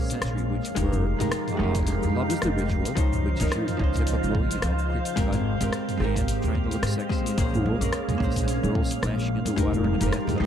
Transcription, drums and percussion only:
0.10 open hi-hat, cabasa
0.22 cross-stick, open hi-hat, cabasa
0.38 cabasa
0.65 open hi-hat, cabasa
0.76 kick, open hi-hat, cabasa
0.92 mid tom, cabasa
1.20 mid tom, open hi-hat, cabasa
1.32 cross-stick, open hi-hat, cabasa
1.48 mid tom, open hi-hat, cabasa
1.59 cross-stick
1.75 kick, open hi-hat, cabasa
1.87 open hi-hat, cabasa
2.03 cabasa
2.30 open hi-hat, cabasa
2.42 cross-stick, open hi-hat, cabasa
2.58 cabasa
2.69 kick
2.85 open hi-hat, cabasa
2.97 kick, open hi-hat, cabasa
3.12 mid tom, cabasa
3.40 mid tom, open hi-hat, cabasa
3.52 cross-stick, open hi-hat, cabasa
3.68 mid tom, open hi-hat, cabasa
3.79 kick
3.95 kick, open hi-hat, cabasa
4.07 open hi-hat, cabasa
4.24 cabasa
4.35 kick
4.51 open hi-hat, cabasa
4.62 cross-stick, open hi-hat, cabasa
4.79 cabasa
5.05 open hi-hat, cabasa
5.17 kick, open hi-hat, cabasa
5.33 mid tom, open hi-hat, cabasa
5.61 mid tom, open hi-hat, cabasa
5.73 cross-stick, open hi-hat, cabasa
5.89 mid tom, open hi-hat, cabasa
6.00 cross-stick
6.16 kick, open hi-hat, cabasa
6.28 open hi-hat, cabasa
6.44 cabasa
6.55 kick
6.71 open hi-hat, cabasa
6.83 cross-stick, open hi-hat, cabasa
6.99 cabasa
7.10 kick
7.26 open hi-hat, cabasa
7.38 kick, open hi-hat, cabasa
7.54 mid tom, cabasa
7.66 high conga
7.81 mid tom, open hi-hat, cabasa
7.92 cross-stick, open hi-hat, cabasa
8.09 mid tom, open hi-hat, high conga, low conga, cabasa
8.20 kick
8.36 kick, open hi-hat, cabasa
8.48 open hi-hat, cabasa
8.63 high conga, cabasa
8.75 kick
8.91 open hi-hat, cabasa
9.03 cross-stick, open hi-hat, high conga, cabasa
9.19 cabasa
9.45 open hi-hat, high conga, cabasa
9.58 kick, open hi-hat, cabasa
9.73 mid tom, cabasa
9.84 high conga
10.01 mid tom, open hi-hat, cabasa
10.13 cross-stick, open hi-hat, cabasa
10.27 mid tom, open hi-hat, high conga, low conga, cabasa
10.40 cross-stick

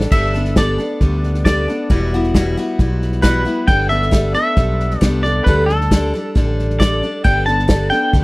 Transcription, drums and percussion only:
0.01 snare
0.12 kick, snare, crash
0.34 snare
0.45 snare
0.56 kick, snare, hi-hat pedal
0.79 snare
1.01 kick, snare
1.23 snare
1.34 snare
1.45 kick, snare, hi-hat pedal
1.68 snare
1.90 kick, snare
2.13 snare
2.23 snare
2.35 kick, snare, hi-hat pedal
2.58 snare
2.79 kick, snare
3.02 snare
3.12 snare
3.23 kick, snare, hi-hat pedal
3.46 snare
3.68 kick, snare
3.91 snare
4.02 snare
4.12 kick, snare, hi-hat pedal
4.35 snare
4.56 kick, snare
4.80 snare
4.91 snare
5.02 kick, snare, hi-hat pedal
5.24 snare
5.46 kick, snare
5.69 snare
5.81 snare
5.91 kick, snare, hi-hat pedal
6.14 snare
6.36 kick, snare
6.59 snare
6.70 snare
6.80 kick, snare, hi-hat pedal
7.03 snare
7.25 kick, snare
7.48 snare
7.59 snare
7.69 kick, snare, hi-hat pedal
7.92 snare
8.13 kick, snare

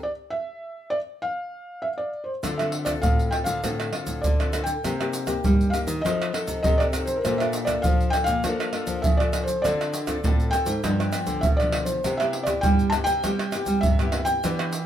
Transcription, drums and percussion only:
2.44 pandeiro, tamborim, shaker, surdo
2.59 pandeiro, tamborim, shaker
2.72 pandeiro
2.86 pandeiro, tamborim, shaker, surdo
3.03 pandeiro, shaker, surdo
3.19 pandeiro, shaker, surdo
3.32 pandeiro, tamborim
3.46 pandeiro, shaker, surdo
3.64 pandeiro, tamborim, shaker, surdo
3.80 pandeiro, tamborim, shaker
3.93 pandeiro, tamborim
4.07 pandeiro, shaker, surdo
4.24 pandeiro, shaker, surdo
4.40 pandeiro, tamborim, shaker
4.53 pandeiro, tamborim, shaker
4.67 pandeiro, shaker
4.84 pandeiro, tamborim, shaker, surdo
5.01 pandeiro, tamborim, shaker
5.13 pandeiro, shaker
5.27 pandeiro, tamborim, shaker, surdo
5.44 pandeiro, shaker, surdo
5.61 pandeiro, shaker, surdo
5.74 pandeiro, tamborim, shaker
5.88 pandeiro, shaker, surdo
6.06 pandeiro, tamborim, shaker, surdo
6.22 pandeiro, tamborim, shaker
6.34 pandeiro, tamborim
6.48 pandeiro, shaker, surdo
6.64 pandeiro, shaker, surdo
6.80 pandeiro, tamborim, shaker
6.93 pandeiro, tamborim, shaker
7.07 pandeiro, shaker
7.25 pandeiro, tamborim, shaker, surdo
7.40 pandeiro, tamborim, shaker
7.53 pandeiro, shaker
7.67 pandeiro, tamborim, shaker, surdo
7.84 pandeiro, shaker, surdo
8.01 pandeiro, shaker, surdo
8.13 pandeiro, tamborim, shaker
8.27 pandeiro, shaker, surdo
8.44 pandeiro, tamborim, shaker, surdo
8.60 pandeiro, tamborim, shaker
8.73 pandeiro, tamborim
8.87 pandeiro, shaker, surdo
9.04 pandeiro, shaker, surdo
9.20 pandeiro, tamborim, shaker
9.33 pandeiro, tamborim, shaker
9.48 pandeiro, shaker
9.65 pandeiro, tamborim, shaker, surdo
9.81 pandeiro, tamborim, shaker
9.94 pandeiro, shaker
10.07 pandeiro, tamborim, shaker, surdo
10.24 pandeiro, shaker, surdo
10.40 pandeiro, shaker, surdo
10.53 pandeiro, tamborim, shaker
10.66 pandeiro, shaker, surdo
10.84 pandeiro, tamborim, shaker, surdo
11.00 pandeiro, tamborim, shaker
11.13 pandeiro, tamborim, shaker
11.27 pandeiro, shaker, surdo
11.43 pandeiro, shaker, surdo
11.60 pandeiro, tamborim, shaker
11.72 pandeiro, tamborim
11.86 pandeiro, shaker
12.04 pandeiro, tamborim, shaker, surdo
12.20 pandeiro, tamborim, shaker
12.33 pandeiro
12.47 pandeiro, tamborim, shaker, surdo
12.63 pandeiro, shaker, surdo
12.79 pandeiro, shaker, surdo
12.92 pandeiro, tamborim, shaker, surdo
13.06 pandeiro, shaker, surdo
13.24 pandeiro, tamborim, shaker, surdo
13.39 pandeiro, tamborim, shaker
13.52 pandeiro, tamborim, shaker
13.66 pandeiro, shaker, surdo
13.83 pandeiro, shaker, surdo
13.99 pandeiro, tamborim, shaker
14.12 pandeiro, tamborim
14.26 pandeiro, shaker
14.44 pandeiro, tamborim, shaker, surdo
14.59 pandeiro, tamborim, shaker
14.73 pandeiro, shaker

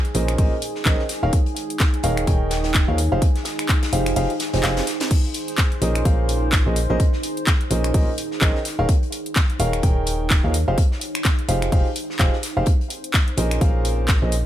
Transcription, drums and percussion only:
0.05 closed hi-hat
0.14 closed hi-hat, open hi-hat
0.28 finger snap, closed hi-hat
0.38 kick, closed hi-hat, open hi-hat
0.62 closed hi-hat, open hi-hat
0.75 snare
0.85 kick, snare, clap, closed hi-hat
0.99 snare
1.09 snare, closed hi-hat, open hi-hat
1.33 kick, closed hi-hat
1.46 closed hi-hat
1.56 closed hi-hat, open hi-hat
1.70 closed hi-hat
1.80 kick, snare, clap, closed hi-hat
1.94 closed hi-hat
2.03 closed hi-hat, open hi-hat
2.17 finger snap, closed hi-hat
2.27 kick, closed hi-hat
2.51 snare, closed hi-hat, open hi-hat
2.64 snare, closed hi-hat
2.74 kick, snare, clap, closed hi-hat
2.98 closed hi-hat, open hi-hat
3.22 kick, closed hi-hat
3.35 snare, closed hi-hat
3.45 snare, closed hi-hat, open hi-hat
3.59 finger snap, closed hi-hat
3.69 kick, clap, closed hi-hat
3.83 snare, closed hi-hat
3.93 open hi-hat
4.06 finger snap, closed hi-hat
4.16 closed hi-hat, open hi-hat
4.30 closed hi-hat
4.40 snare, closed hi-hat, open hi-hat
4.53 snare, closed hi-hat
4.63 snare, clap, closed hi-hat
4.77 snare, closed hi-hat
4.87 snare, closed hi-hat, open hi-hat
5.00 snare, closed hi-hat
5.11 kick, closed hi-hat, crash
5.24 closed hi-hat
5.34 closed hi-hat, open hi-hat
5.48 closed hi-hat
5.58 kick, snare, clap, closed hi-hat
5.72 closed hi-hat
5.82 closed hi-hat, open hi-hat
5.95 finger snap, closed hi-hat
6.05 kick, closed hi-hat
6.29 closed hi-hat, open hi-hat
6.52 kick, snare, clap, closed hi-hat
6.76 closed hi-hat, open hi-hat
7.00 kick, closed hi-hat
7.13 snare
7.23 closed hi-hat, open hi-hat
7.37 closed hi-hat
7.47 kick, snare, clap, closed hi-hat
7.61 closed hi-hat
7.71 closed hi-hat, open hi-hat
7.84 finger snap, closed hi-hat
7.94 kick, closed hi-hat, open hi-hat
8.18 closed hi-hat, open hi-hat
8.31 snare
8.41 kick, snare, clap, closed hi-hat
8.55 snare
8.65 snare, closed hi-hat, open hi-hat
8.89 kick, closed hi-hat
9.03 closed hi-hat
9.12 closed hi-hat, open hi-hat
9.26 closed hi-hat
9.36 kick, snare, clap, closed hi-hat
9.50 closed hi-hat
9.60 closed hi-hat, open hi-hat
9.73 finger snap, closed hi-hat
9.83 kick, closed hi-hat
10.07 closed hi-hat, open hi-hat
10.30 kick, snare, clap, closed hi-hat
10.54 closed hi-hat, open hi-hat
10.78 kick, closed hi-hat
10.92 snare
11.01 closed hi-hat, open hi-hat
11.15 finger snap, closed hi-hat
11.25 kick, snare, clap, closed hi-hat
11.39 closed hi-hat
11.49 closed hi-hat, open hi-hat
11.62 finger snap, closed hi-hat
11.72 kick, closed hi-hat, open hi-hat
11.96 closed hi-hat, open hi-hat
12.10 snare
12.19 kick, snare, clap, closed hi-hat
12.33 snare
12.43 snare, closed hi-hat, open hi-hat
12.66 kick, closed hi-hat
12.81 closed hi-hat
12.90 closed hi-hat, open hi-hat
13.04 closed hi-hat
13.14 kick, snare, clap, closed hi-hat
13.28 closed hi-hat
13.37 closed hi-hat, open hi-hat
13.51 finger snap, closed hi-hat
13.61 kick, closed hi-hat
13.85 closed hi-hat, open hi-hat
14.08 kick, snare, clap, closed hi-hat
14.32 closed hi-hat, open hi-hat

